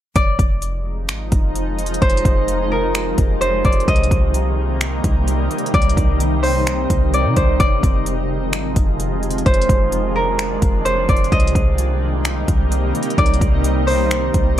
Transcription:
0.16 F1 C3 D#3 F3 G#3 D#4 F4 D5, kick, closed hi-hat
0.39 F1, kick, closed hi-hat
0.62 closed hi-hat
1.09 G#1, finger snap, closed hi-hat
1.32 F1, kick, closed hi-hat
1.55 closed hi-hat
1.79 closed hi-hat
1.86 closed hi-hat
1.94 closed hi-hat
2.02 F1 G4 C5, kick, closed hi-hat
2.10 closed hi-hat
2.17 closed hi-hat
2.25 F1, kick, closed hi-hat
2.48 closed hi-hat
2.72 A#4
2.95 finger snap, closed hi-hat
3.18 F1, kick, closed hi-hat
3.41 C5, closed hi-hat
3.65 F1 D5, kick, closed hi-hat
3.72 closed hi-hat
3.80 closed hi-hat
3.88 C2 G3 A#3 D#4 C5 D#5, kick, closed hi-hat
3.96 closed hi-hat
4.04 closed hi-hat
4.11 C2, kick, closed hi-hat
4.34 closed hi-hat
4.81 finger snap, closed hi-hat
5.04 C2, kick, closed hi-hat
5.28 closed hi-hat
5.51 closed hi-hat
5.58 closed hi-hat
5.66 closed hi-hat
5.74 C2 C4 A#4 D5, kick, closed hi-hat
5.82 closed hi-hat
5.89 closed hi-hat
5.97 C2, kick, closed hi-hat
6.20 closed hi-hat
6.43 C5, open hi-hat
6.67 finger snap, closed hi-hat
6.90 C2, kick, closed hi-hat
7.14 D5, closed hi-hat
7.25 C3
7.36 C2 C5, kick, closed hi-hat
7.60 F1 F3 G#3 D#4 F4 D5, kick, closed hi-hat
7.83 F1, kick, closed hi-hat
8.06 closed hi-hat
8.53 G#1, finger snap, closed hi-hat
8.76 F1, kick, closed hi-hat
9.00 closed hi-hat
9.23 closed hi-hat
9.31 closed hi-hat
9.38 closed hi-hat
9.46 F1 D4 C5 F5, kick, closed hi-hat
9.54 closed hi-hat
9.62 closed hi-hat
9.69 F1, kick, closed hi-hat
9.92 closed hi-hat
10.16 A#4
10.39 finger snap, closed hi-hat
10.62 F1, kick, closed hi-hat
10.85 C5, closed hi-hat
11.09 F1 D5, kick, closed hi-hat
11.17 closed hi-hat
11.24 closed hi-hat
11.32 C2 C3 D#3 G3 A#3 D#4 C5 D#5, kick, closed hi-hat
11.40 closed hi-hat
11.47 closed hi-hat
11.55 C2, kick, closed hi-hat
11.78 closed hi-hat
12.25 finger snap, closed hi-hat
12.48 C2, kick, closed hi-hat
12.72 closed hi-hat
12.95 closed hi-hat
13.03 closed hi-hat
13.10 closed hi-hat
13.18 C2 D5, kick, closed hi-hat
13.26 closed hi-hat
13.34 closed hi-hat
13.41 C2, kick, closed hi-hat
13.64 closed hi-hat
13.87 C5, open hi-hat
14.11 finger snap, closed hi-hat
14.34 C2, kick, closed hi-hat

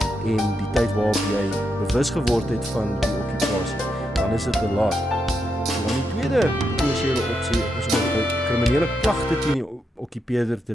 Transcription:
Already playing: D4
0.00 G1 D3 G3 A#3 G4 A#4 A#5, kick, closed hi-hat, tambourine
0.38 G5, closed hi-hat, tambourine
0.76 D5, kick, closed hi-hat, tambourine
1.14 snare, closed hi-hat, tambourine
1.51 D3 G3 A#3 A#4, closed hi-hat
1.90 B1, kick, closed hi-hat
2.27 C2 D3 E3 G3 A#3 C4 E4 G4 A#4, kick, closed hi-hat, tambourine
2.64 closed hi-hat, tambourine
3.02 D5, kick, closed hi-hat, tambourine
3.40 D5, snare, closed hi-hat, tambourine
3.79 C5, closed hi-hat
4.16 E1 E5, kick, closed hi-hat
4.52 F1 C3 F3 A3 F4 A4 C5 F5, kick, closed hi-hat, tambourine
4.91 G5, closed hi-hat, tambourine
5.11 A5
5.28 kick, closed hi-hat, tambourine
5.66 snare, tambourine
5.87 snare
6.23 mid tom
6.41 E1 G4, mid tom
6.61 floor tom
6.78 F1 F3 C4 E4 A4 E5, kick, crash, tambourine
6.82 A4
7.16 B4, ride, tambourine
7.54 C5, kick, ride, tambourine
7.89 C4 E4 F4 A4 B4, snare, ride, tambourine
7.94 D5
8.30 ride
8.66 B1 C5, kick, ride
9.03 C2 C3 C4 E4 G4 A#4 C5 G5, kick, ride, tambourine
9.42 ride, tambourine

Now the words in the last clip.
en die tyd waarop jy bewus geword het van die okkupasie, dan is dit te laat. So dan die tweede potensiële opsie is om 'n kriminele klagte teen die okkupeerder te